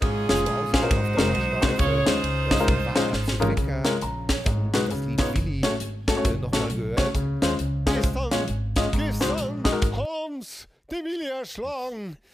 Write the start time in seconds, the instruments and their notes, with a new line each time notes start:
0.01 upright bass G#1, grand piano G#2, saxophone section C#4 F4 G#4, kick, ride
0.29 upright bass F1, grand piano C#4 F4 G#4, snare, ride
0.46 upright bass A#1, ride
0.73 grand piano C#4 F4 G#4, saxophone section D#4 F#4 C5, kick, snare, ride
0.82 grand piano C#4 F4 A#4
0.90 upright bass G#1, grand piano G#2, kick, ride
1.17 upright bass F1, grand piano G#3 C4 D#4 F#4 A#4, snare, ride
1.35 upright bass B1, ride
1.62 upright bass C2, grand piano G#3 C4 D#4 F#4 C5, kick, snare, ride
1.78 upright bass C#2, grand piano C#3, saxophone section F4 G#4 C#5, kick, ride
2.06 grand piano G#3 C#4 D#4 F4 C5, saxophone section D#4 F4 C5, snare, ride
2.23 upright bass C#2, ride
2.51 grand piano G#3 C#4 D#4 F4 D#5, kick, snare, ride
2.60 grand piano G#3 C#4 D#4 F4 A#4
2.68 upright bass C2, kick, ride
2.95 upright bass A#1, grand piano G#3 C#4 D#4 F4 C5, snare, ride
3.12 upright bass G#1, snare
3.28 snare
3.40 grand piano G#3 C#4 D#4 F4 A#4, floor tom
3.57 upright bass C#2, grand piano C#3, kick, closed hi-hat
3.84 grand piano G#3 C#4 F4 A#4, snare, closed hi-hat
4.01 upright bass A#1, grand piano A#5, closed hi-hat
4.29 grand piano C#5, kick, snare, closed hi-hat
4.46 upright bass G#1, grand piano G#2, kick, closed hi-hat
4.73 upright bass B1, grand piano G#3 D#4 F#4 B4, snare, closed hi-hat
4.90 upright bass C#2, grand piano C#3, closed hi-hat
5.18 upright bass A#2, grand piano B3 D#4 F4 C#5, kick, snare, closed hi-hat
5.36 upright bass F#1, kick, closed hi-hat
5.63 grand piano A3 C#4 F#4 C#5, snare, closed hi-hat
5.80 upright bass G#1, closed hi-hat
6.08 grand piano A3 C#4 F#4 A4, kick, snare, closed hi-hat
6.16 grand piano A3 C#4 F#4 C#5
6.25 upright bass F#1, kick, closed hi-hat
6.52 upright bass A1, grand piano A3 C#4 F#4 A4, snare, closed hi-hat
6.69 upright bass B1, closed hi-hat
6.97 upright bass C2, grand piano A3 C#4 F#4 C#5, kick, snare, closed hi-hat
7.14 upright bass C#2, grand piano C#3, kick, closed hi-hat
7.42 upright bass D#2, grand piano G#3 C#4 F4 C5, snare, closed hi-hat
7.59 upright bass C#2, closed hi-hat
7.86 grand piano G#3 C#4 F4 G#4, kick, snare, closed hi-hat
7.95 grand piano G#3 C#4 F4 C5
8.03 upright bass C2, kick, closed hi-hat
8.31 upright bass A#1, grand piano G#3 C#4 F4 C#5, snare, closed hi-hat
8.48 upright bass G#1, closed hi-hat
8.76 grand piano G#3 C#4 F4 D#5, kick, snare, closed hi-hat
8.93 upright bass G#1, grand piano G#2, kick, closed hi-hat
9.20 upright bass C2, grand piano G#3 D#4 F#4 C5, snare, closed hi-hat
9.38 upright bass A#1, closed hi-hat
9.64 grand piano G#3 D#4 F#4 D#5, kick, snare, closed hi-hat
9.72 grand piano G#3 D#4 F#4 A#4
9.82 upright bass G#1, kick, closed hi-hat